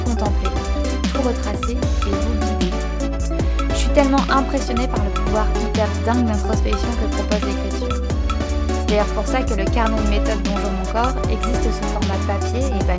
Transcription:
Already playing: G#3 D4 E4 F#4 D5
0.06 C2, open hi-hat
0.11 closed hi-hat
0.17 G4 G5
0.26 B3 C4 E4 G4 C5, kick, closed hi-hat
0.45 G4 G5, closed hi-hat, high woodblock
0.56 B3 C4 E4 G4 D5, kick
0.65 closed hi-hat
0.75 D4 D5
0.84 B3 C4 E4 G4 C5, closed hi-hat
0.90 closed hi-hat
1.04 snare, closed hi-hat
1.15 B3 C4 E4 G4 C5 D5, high woodblock
1.24 closed hi-hat
1.43 B3 C4 E4 G4 D5, closed hi-hat
1.54 B3 B4, kick
1.63 C2, open hi-hat, high woodblock
1.68 closed hi-hat
1.82 D2 A3 C#4 D4 F#4 C#5 D5, kick, closed hi-hat, crash
2.02 closed hi-hat, high woodblock
2.13 A3 C#4 D4 F#4 D5, kick
2.22 closed hi-hat
2.41 A3 C#4 D4 F#4 C#5 F#5, closed hi-hat
2.47 closed hi-hat
2.61 A1, snare, closed hi-hat
2.72 A3 C#4 D4 F#4 D5
2.81 closed hi-hat
3.00 A3 C#4 E4 G4 C#5 E5, closed hi-hat
3.20 A1, open hi-hat
3.25 closed hi-hat
3.31 E4 E5
3.39 A3 C#4 E4 G4 C#5, kick, closed hi-hat
3.59 C#4 C#5, closed hi-hat, high woodblock
3.70 A3 C#4 E4 G4 E5, kick
3.79 closed hi-hat
3.89 C#4 C#5
3.98 A3 C#4 E4 G4 C#5, closed hi-hat
4.04 closed hi-hat
4.18 snare, closed hi-hat
4.29 A3 C#4 E4 F#4 G4 E5 F#5, high woodblock
4.38 closed hi-hat
4.57 G#3 D4 E4 F#4 D5, closed hi-hat
4.68 F#4 F#5
4.77 G#1, open hi-hat, high woodblock
4.82 closed hi-hat
4.96 G#1 G#3 D4 E4 F#4 C#5 F#5, kick, closed hi-hat
5.16 closed hi-hat, high woodblock
5.27 G#3 D4 E4 F#4 D5 F#5, kick
5.35 closed hi-hat
5.55 G#3 D4 E4 F#4 G#4 C#5 G#5, closed hi-hat
5.60 closed hi-hat
5.75 E2, snare, closed hi-hat
5.85 G#3 D4 E4 F#4 D5
5.94 closed hi-hat
6.14 G#3 D4 E4 F#4 D5 F#5, closed hi-hat
6.33 C2, open hi-hat
6.39 closed hi-hat
6.44 G4 G5
6.53 B3 C4 E4 G4 C5, kick, closed hi-hat
6.73 G4 G5, closed hi-hat, high woodblock
6.83 B3 C4 E4 G4 D5, kick
6.92 closed hi-hat
7.03 D4 D5
7.12 B3 C4 E4 G4 C5, closed hi-hat
7.17 closed hi-hat
7.32 snare, closed hi-hat
7.42 B3 C4 E4 G4 C5 D5, high woodblock
7.51 closed hi-hat
7.71 B3 C4 E4 G4 D5, closed hi-hat
7.81 B3 B4
7.90 C2, open hi-hat, high woodblock
7.96 closed hi-hat
8.10 D2 A3 C#4 D4 F#4 C#5 D5, kick, closed hi-hat
8.30 closed hi-hat, high woodblock
8.40 A3 C#4 D4 F#4 D5, kick
8.49 closed hi-hat
8.69 A3 C#4 D4 F#4 C#5 F#5, closed hi-hat
8.74 closed hi-hat
8.88 A1, snare, closed hi-hat
8.99 A3 C#4 D4 F#4 D5
9.08 closed hi-hat
9.28 A3 C#4 E4 G4 C#5 E5, closed hi-hat
9.47 A1, open hi-hat
9.53 closed hi-hat
9.58 E4 E5
9.67 A3 C#4 E4 G4 C#5, kick, closed hi-hat
9.86 C#4 C#5, closed hi-hat, high woodblock
9.97 A3 C#4 E4 G4 E5, kick
10.06 closed hi-hat
10.17 C#4 C#5
10.26 A3 C#4 E4 G4 C#5, closed hi-hat
10.31 closed hi-hat
10.45 snare, closed hi-hat
10.56 A3 C#4 E4 F#4 G4 E5 F#5, high woodblock
10.65 closed hi-hat
10.84 G#3 D4 E4 F#4 D5, closed hi-hat
10.95 F#4 F#5
11.04 G#1, open hi-hat, high woodblock
11.09 closed hi-hat
11.24 G#1 G#3 D4 E4 F#4 C#5 F#5, kick, closed hi-hat
11.43 closed hi-hat, high woodblock
11.54 G#3 D4 E4 F#4 D5 F#5, kick
11.63 closed hi-hat
11.82 G#3 D4 E4 F#4 G#4 C#5 G#5, closed hi-hat
11.88 closed hi-hat
12.02 E2, snare, closed hi-hat
12.13 G#3 D4 E4 F#4 D5
12.22 closed hi-hat
12.41 G#3 D4 E4 F#4 D5 F#5, closed hi-hat
12.61 C2, open hi-hat
12.66 closed hi-hat
12.72 G4 G5
12.81 B3 C4 E4 G4 C5, kick, closed hi-hat

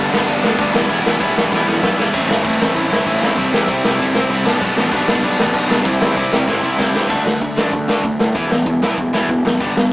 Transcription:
Already playing: G2 D3 G3 B3
0.11 G1 G2 D3 G3 B3 D4, snare
0.20 kick
0.27 G1 G2 D3 G3 B3 D4, kick, crash
0.43 D2 G2 D3 G3 B3 D4, snare
0.57 D2 G2 D3 G3 B3 D4, kick, crash
0.73 E1 E3 G3 B3 E4, snare
0.82 kick
0.89 E1 E3 G3 B3 E4, kick, crash
1.04 E1 E3 G3 B3 E4, snare
1.20 E1 E3 G3 B3 E4, kick, crash
1.35 E1 E3 G3 B3 E4, snare
1.44 kick
1.51 E1 E3 G3 B3 E4, kick, snare
1.66 E1 E3 G3 B3 E4, snare
1.81 B1 E3 G3 B3 E4, kick, snare
1.97 E1 E3 G3 B3 E4, snare
2.12 A1 A2 E3 A3 C4 E4, kick, crash
2.28 G1 A2 E3 A3 C4 E4, snare
2.43 A1 A2 E3 A3 C4 E4, kick, crash
2.59 A1 A2 E3 A3 C4 E4, snare
2.68 kick
2.74 A1 A2 E3 A3 C4 E4, kick, crash
2.90 G1 A2 E3 A3 C4 E4, snare
2.99 kick
3.05 A1 A2 E3 A3 C4 E4, kick, crash
3.21 E1 A2 E3 A3 C4 E4, snare
3.37 C2 C3 G3 C4 E4, kick, crash
3.52 E2 C3 G3 C4 E4, snare
3.68 C2 C3 G3 C4 E4, kick, crash
3.84 C2 C3 G3 C4 E4, snare
3.91 kick
3.99 G1 C3 G3 C4 E4, kick, crash
4.15 C2 C3 G3 C4 E4, snare
4.23 kick
4.29 C2 C3 G3 C4 E4, kick, crash
4.45 B1 B2 G3 B3 D4, snare
4.61 B1 B2 G3 B3 D4, kick, crash
4.76 A1 B2 G3 B3 D4, snare
4.92 B1 B2 G3 B3 D4, kick, crash
5.07 B1 B2 G3 B3 D4, snare
5.15 kick
5.22 B1 B2 G3 B3 D4, kick, crash
5.39 A1 B2 G3 B3 D4, snare
5.47 kick
5.54 B1 B2 G3 B3 D4, kick, crash
5.69 F#1 B2 G3 B3 D4, snare
5.85 C2 C3 G3 C4 E4, kick, crash
6.00 E2 C3 G3 C4 E4, snare
6.16 C2 C3 G3 C4 E4, kick, crash
6.32 C2 C3 G3 C4 E4, snare
6.40 kick
6.48 G1 C3 G3 C4 E4, kick, snare
6.63 C2 C3 G3 C4 E4
6.78 C2 C3 G3 C4 E4, kick, snare
6.94 G2 C3 G3 C4 E4, snare
7.09 D2 D3 A3 D4, kick, crash
7.25 D2 D3 A3, snare
7.41 D2 D3 A3, kick, open hi-hat
7.56 A1 D3 A3 D4, snare
7.72 D2 D3 A3, kick, open hi-hat
7.88 D3 A3 D4, snare
8.03 D2 D3 A3, kick, open hi-hat
8.19 A2 D3 A3, snare
8.34 E1 E3 B3 E4, kick, open hi-hat
8.50 E1 E3 B3, snare
8.66 E1 E3 B3, kick, open hi-hat
8.82 B1 E3 B3 E4, snare
8.97 E1 E3 B3, kick, open hi-hat
9.13 E3 B3 E4, snare
9.29 E1 E3 B3, kick, open hi-hat
9.45 B1 E3 B3, snare
9.60 G1 G3 B3 D4, kick, open hi-hat
9.77 G1 G3 B3, snare

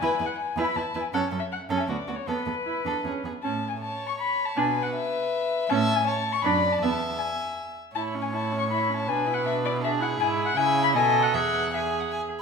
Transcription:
0.01 E2 E4 B4 G#5
0.20 E2 E4 B4
0.26 F#5
0.38 G#5
0.56 E2 E4 B4
0.64 B5
0.76 E2 E4 B4 A5
0.95 E2 E4 B4
1.01 G#5
1.13 F#2 C#4 A4 F#5
1.32 F#2 C#4 A4
1.39 E5
1.52 F#5
1.69 F#2 C#4 A4
1.80 E5
1.88 D2 B3 F#4 D5
2.08 D2 B3 F#4
2.16 C#5
2.27 E2 B3 A4 B4
2.46 E2 B3 A4
2.66 E4
2.85 E2 D4 A4
3.05 E2 C#4 G#4
3.24 E2 B3 G#4
3.43 A2 C#4 A5
3.69 G#5
3.82 C#5 A5
4.07 C#6
4.20 B5
4.45 A5
4.56 B2 D4 B4 G#5
4.83 F#5
4.95 E5
5.69 A2 C#4 E5 A5
5.96 G#5
6.07 C#5 A5
6.33 C#6
6.44 F#2 D4 D5 B5
6.72 A5
6.81 E2 B3 E5 A5
7.18 G#5
7.95 A2 E4 C#5 A5
8.15 C#4
8.22 G#5
8.33 E4 A5
8.53 C#4
8.59 C#6
8.70 E4 B5
8.90 C#4
8.96 A5
9.08 B2 D4 B4 G#5
9.28 E4
9.34 F#5
9.46 D4 E5
9.64 E4 D5
9.82 D4 G#4 E5
10.01 E4 F#5
10.20 G#2 E4 G#5
10.45 F#5
10.57 C#3 E4 E5 G#5
10.83 B5
10.94 B2 A4 D#5 G#5
11.22 F#5
11.33 E2 G#4 E5 F#5
11.73 G#4 E5 G#5
12.00 F#5
12.13 G#5

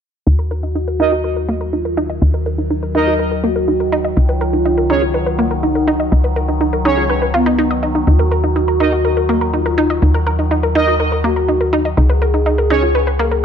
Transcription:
0.26 D#2 D#3 F#3 D#4 F#4
0.39 A#4
0.51 A#4
0.63 D#4
0.75 D#4
0.88 A#4
1.00 D#4 A#4 D#5
1.12 F#4
1.24 A#4
1.36 A#4
1.49 A#3
1.61 A#4
1.73 D#4 F4
1.85 A#4
1.97 D#4
2.10 D#5
2.22 D#2 D#4
2.34 A#4
2.46 A#4
2.58 D#4
2.70 D#4
2.83 A#4
2.95 D#4 A#4 D#5
3.07 F#4
3.19 A#4
3.31 A#4
3.44 A#3 F#4
3.56 A#4
3.68 D#4
3.80 A#4
3.92 D#4
4.04 D#5
4.17 C#2 D#4 F4
4.29 B4
4.41 A#4
4.53 D#4
4.65 D#4
4.78 A#4
4.90 C#4 D#4 G#4 C#5
5.02 F4
5.14 B4
5.26 B4
5.39 A#3
5.51 A#4
5.63 D#4
5.75 A#4
5.87 D#4
6.00 D#5
6.12 C#2 D#4
6.24 B4
6.36 A#4
6.48 D#4
6.61 D#4
6.73 A#4
6.85 C#4 D#4 G#4 C#5
6.97 F4
7.09 B4
7.22 B4
7.34 B3 F4
7.46 D#4
7.58 D#4
7.71 D#5
7.83 D#4
7.95 D#4
8.07 D#2 D#4 F#4
8.19 A#4
8.31 A#4
8.44 D#4
8.56 D#4
8.68 A#4
8.80 D#4 A#4 D#5
8.92 F#4
9.05 A#4
9.17 A#4
9.29 A#3
9.41 A#4
9.53 D#4 F4
9.66 A#4
9.78 D#4
9.90 D#5
10.02 D#2 D#4
10.14 A#4
10.27 A#4
10.39 D#4
10.51 D#4
10.63 A#4
10.75 D#4 A#4 D#5
10.88 F#4
11.00 A#4
11.12 A#4
11.24 A#3 F#4
11.36 A#4
11.48 D#4
11.61 A#4
11.73 D#4
11.85 D#5
11.97 C#2 D#4 G#4
12.09 B4
12.22 A#4
12.34 D#4
12.46 D#4
12.58 A#4
12.70 C#4 D#4 G#4 C#5
12.83 F4
12.95 B4
13.07 B4
13.19 A#3
13.31 A#4

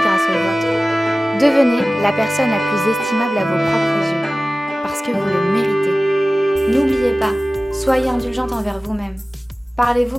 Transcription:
Already playing: E4 D5
0.00 D4 A4 D5 F#5
0.16 A4 D5 F#5
0.34 A1 B4
0.53 A4 D5 F#5
0.65 B4
0.71 D4 A4 D5 F#5
0.75 A4
0.89 A4 D5 F#5
1.06 D4 A4 D5 F#5
1.45 D4 A4 B4 D5 F#5
1.62 A4 D5 F#5
1.79 G1 D4 G4 B4 D5
1.99 G4 B4 D5
2.39 G4 B4 D5
2.59 D4 G4 B4 D5
2.99 D4 G4 B4 D5
3.19 G4 B4 D5
3.38 D2 E4
3.59 G4 B4 D5
3.80 D4 G4 B4 D5
4.00 G4 B4 D5
4.23 D4 G4 B4 D5
4.68 D4 G4 B4 D5
4.92 G4 B4 D5
5.06 D4
5.13 G1 D4 G4
5.21 B4
5.27 D5

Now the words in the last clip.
grâce aux vôtres. Devenez la personne la plus estimable à vos propres yeux parce que vous le méritez. N'oubliez pas, soyez indulgente envers vous-même. Parlez-vous